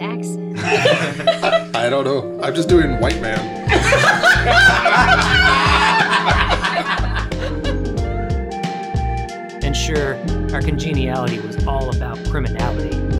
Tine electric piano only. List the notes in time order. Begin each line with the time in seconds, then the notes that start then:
Already playing: F3 D#4 G4 G#4
2.22 F4 D5
2.39 G4 D#5
2.58 D#4 C5
2.66 G3 F4
2.71 A4 A#4
4.96 F3 D#4
5.00 G4 G#4
7.31 D#4 C5
7.50 D4 A#4
7.63 C4 G#4
7.85 A#3 G4
7.94 G3 F4
7.98 A4 A#4
10.23 F3 D#4
10.28 G4 G#4
12.59 D#4 C5
12.78 D4 A#4
12.91 C4 G#4
13.12 A#3 G4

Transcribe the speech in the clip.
accent? I don't know. I'm just doing white man. And sure, our congeniality was all about criminality,